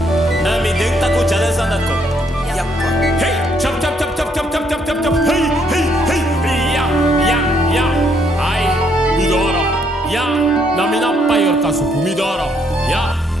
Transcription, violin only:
0.06 0.29 D5 loud
0.28 0.40 B4 medium
0.39 0.49 C#5 medium
0.50 0.73 D5 medium
0.72 0.85 E5 loud
0.83 1.46 D5 medium
1.78 2.02 E5 loud
2.00 2.12 C#5 medium
2.11 2.22 D5 medium
2.20 2.44 E5 medium
2.42 2.63 F#5 medium
2.63 2.87 E5 loud
2.85 2.97 C#5 medium
2.96 3.09 D5 loud
3.07 3.29 E5 medium
3.28 3.50 F#5 medium
3.49 3.73 D5 loud
3.71 3.81 B4 medium
3.82 3.85 C#5 medium
3.82 3.88 D5 medium
3.87 3.94 C#5 medium
3.92 4.76 B4 medium
4.97 5.19 D#4 medium
5.17 5.49 D4 loud
5.49 5.79 F#4 medium
5.81 6.04 G4 loud
6.03 6.25 D#4 loud
6.24 6.34 D4 medium
6.35 6.44 C4 medium
6.45 6.67 C4 medium
6.66 6.90 D#4 loud
6.88 7.20 D4 loud
7.18 7.51 F#4 loud
7.50 7.72 G4 medium
7.71 7.92 D#4 loud
7.93 8.05 D4 medium
8.03 8.15 D#4 medium
8.13 8.31 F#4 medium
8.30 8.36 A4 medium
8.34 8.48 G4 loud
8.48 8.56 G4 medium
8.54 8.82 F#4 loud
8.81 8.89 A#4 medium
8.88 9.19 A4 loud
9.20 9.33 A4 loud
9.33 9.43 A4 medium
9.41 9.74 G4 loud
9.73 10.06 A#4 loud
10.04 10.23 D#4 loud
10.24 10.57 D4 loud
10.55 10.88 F#4 loud
10.86 11.02 D#4 medium
11.02 11.10 D#4 medium
11.09 11.71 D4 loud
11.92 12.24 D#5 medium
12.23 12.55 F#5 medium
12.54 12.73 G5 medium
12.73 12.98 A5 loud
12.96 13.06 G5 loud
13.06 13.12 A5 medium

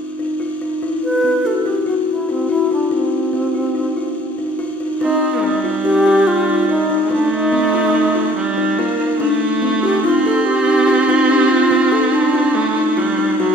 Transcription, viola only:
5.01 5.45 C4 medium
5.43 7.04 G3 medium
7.05 7.12 G#3 medium
7.10 8.36 A3 medium
8.36 8.80 G3 medium
8.79 9.18 A#3 medium
9.19 10.05 A3 medium
10.04 12.56 C4 loud
12.55 13.00 A3 medium
12.98 13.39 G3 medium
13.40 13.54 F#3 medium

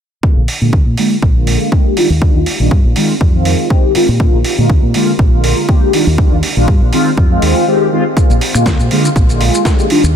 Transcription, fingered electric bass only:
0.23 muted fingered electric bass stroke soft
0.37 0.45 A#1 medium
0.61 0.70 A#2 medium
0.73 0.83 D2 medium
0.86 0.95 A#2 medium
1.22 1.55 A#1 medium
2.10 2.28 D#2 medium
2.34 2.43 D#2 medium
2.59 2.68 A#1 medium
2.71 2.81 G2 medium
2.84 2.93 A#1 medium
3.21 3.53 F2 medium
3.95 muted fingered electric bass stroke soft
4.08 4.26 A#2 medium
4.33 4.42 A#1 medium
4.58 4.67 A#2 medium
4.70 4.79 D2 medium
4.83 4.91 A#2 medium
5.19 5.52 A#1 medium
6.07 6.25 D#2 medium
6.32 6.40 D#2 loud
6.56 6.65 A#1 medium
6.68 6.78 G2 medium
6.81 6.90 A#1 medium
7.17 7.42 F2 medium
7.42 7.52 D#2 medium
8.17 muted fingered electric bass stroke soft
8.30 8.38 A#1 medium
8.55 8.63 A#2 medium
8.66 8.76 D2 medium
8.79 8.88 A#2 medium
9.16 9.48 A#1 medium
10.03 10.16 D#2 medium

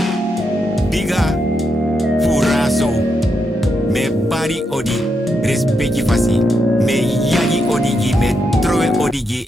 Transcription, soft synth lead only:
0.00 0.41 F5 medium
0.39 0.79 D#5 medium
1.13 1.22 G5 medium
1.21 1.61 F5 loud
1.62 1.99 F5 medium
2.03 2.86 D#5 medium
2.85 3.27 C#5 medium
3.25 3.67 C5 medium
3.65 4.86 A#4 medium
4.86 5.24 C#5 medium
5.26 5.70 D#5 loud
5.68 6.51 C5 loud
6.50 6.90 C#5 loud
6.90 7.28 D#5 medium
7.31 8.15 F5 loud
8.13 8.56 G#5 loud
8.54 9.11 F#5 loud

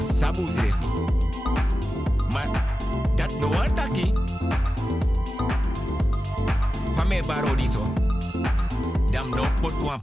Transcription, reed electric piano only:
0.10 0.30 C4 medium
0.10 0.30 E4 medium
0.10 0.30 F4 medium
0.10 0.30 A4 medium
0.47 0.59 A3 medium
0.47 0.59 C4 medium
0.47 0.59 E4 medium
0.47 0.59 F4 medium
0.47 0.60 C5 medium
0.83 1.04 B3 medium
0.83 1.04 C4 medium
0.83 1.04 E4 medium
0.83 1.04 G4 medium
0.83 1.04 A4 loud
1.08 1.42 B3 medium
1.08 1.42 C4 medium
1.08 1.43 E4 medium
1.08 1.43 G4 medium
1.08 1.43 A4 medium
1.45 1.55 B3 medium
1.45 1.55 C4 medium
1.45 1.55 E4 medium
1.45 1.56 G4 medium
1.45 1.56 A4 loud
1.57 2.03 A3 medium
1.57 2.04 C4 medium
1.57 2.04 G4 medium
2.06 2.27 A3 medium
2.06 2.27 C4 medium
2.06 2.27 E4 medium
2.06 2.27 F4 medium
2.06 2.27 G4 medium
2.44 2.56 A3 medium
2.44 2.56 C4 medium
2.44 2.56 E4 medium
2.44 2.56 F4 medium
2.44 2.56 A4 medium
2.80 3.01 A3 medium
2.80 3.01 C4 medium
2.80 3.01 E4 medium
2.80 3.01 F4 medium
2.80 3.01 G4 loud
3.04 3.39 A3 medium
3.04 3.39 C4 medium
3.04 3.39 E4 medium
3.04 3.39 G4 medium
3.04 3.40 A4 medium
3.42 3.52 A3 medium
3.42 3.52 C4 medium
3.42 3.52 E4 medium
3.42 3.52 G4 medium
3.42 3.52 A4 loud
3.54 4.00 A3 medium
3.54 4.00 E4 medium
4.03 4.23 A3 medium
4.03 4.24 C4 medium
4.03 4.24 E4 medium
4.03 4.24 F4 medium
4.03 4.24 A4 medium
4.40 4.52 A3 medium
4.40 4.53 C4 medium
4.40 4.53 E4 medium
4.40 4.53 F4 medium
4.40 4.53 C5 medium
4.76 4.97 B3 medium
4.76 4.97 C4 medium
4.76 4.97 E4 medium
4.76 4.98 G4 medium
4.76 4.98 A4 loud
5.01 5.36 B3 medium
5.01 5.36 C4 medium
5.01 5.36 E4 medium
5.01 5.36 A4 medium
5.39 5.49 B3 loud
5.39 5.49 C4 medium
5.39 5.49 E4 medium
5.39 5.49 G4 medium
5.39 5.49 A4 loud
5.50 5.97 A3 medium
5.50 5.97 C4 medium
5.99 6.20 A3 medium
5.99 6.20 C4 medium
5.99 6.20 E4 medium
5.99 6.20 F4 medium
5.99 6.21 G4 medium
6.37 6.49 A3 medium
6.37 6.49 C4 medium
6.37 6.49 E4 medium
6.37 6.50 F4 medium
6.37 6.50 A4 medium
6.73 6.94 A3 medium
6.73 6.94 C4 medium
6.73 6.94 E4 medium
6.73 6.94 F4 medium
6.73 6.94 G4 medium
6.98 7.33 A3 medium
6.98 7.33 C4 medium
6.98 7.33 E4 medium
6.98 7.33 G4 medium
6.98 7.33 A4 medium
7.35 7.45 A3 medium
7.35 7.46 C4 medium
7.35 7.46 E4 medium
7.35 7.46 G4 medium
7.35 7.46 A4 loud
7.47 7.94 A3 medium
7.47 7.94 C4 medium
7.47 7.94 E4 medium
7.47 7.94 G4 medium
7.47 7.94 A4 medium
7.96 8.17 A3 medium
7.96 8.17 C4 medium
7.96 8.17 E4 medium
7.96 8.17 F4 medium
7.96 8.17 A4 medium
8.34 8.46 A3 medium
8.34 8.46 C4 medium
8.34 8.46 E4 medium
8.34 8.46 F4 medium
8.34 8.46 C5 medium
8.70 8.91 B3 medium
8.70 8.91 C4 medium
8.70 8.91 E4 medium
8.70 8.91 G4 medium
8.70 8.91 A4 loud
8.95 9.29 B3 medium
8.95 9.29 C4 medium
8.95 9.30 E4 medium
8.95 9.30 G4 medium
8.95 9.30 A4 medium
9.32 9.42 B3 medium
9.32 9.42 C4 medium
9.32 9.42 E4 medium
9.32 9.43 G4 medium
9.32 9.43 A4 loud
9.44 9.88 C4 medium
9.44 9.88 E4 medium
9.44 9.88 F4 medium

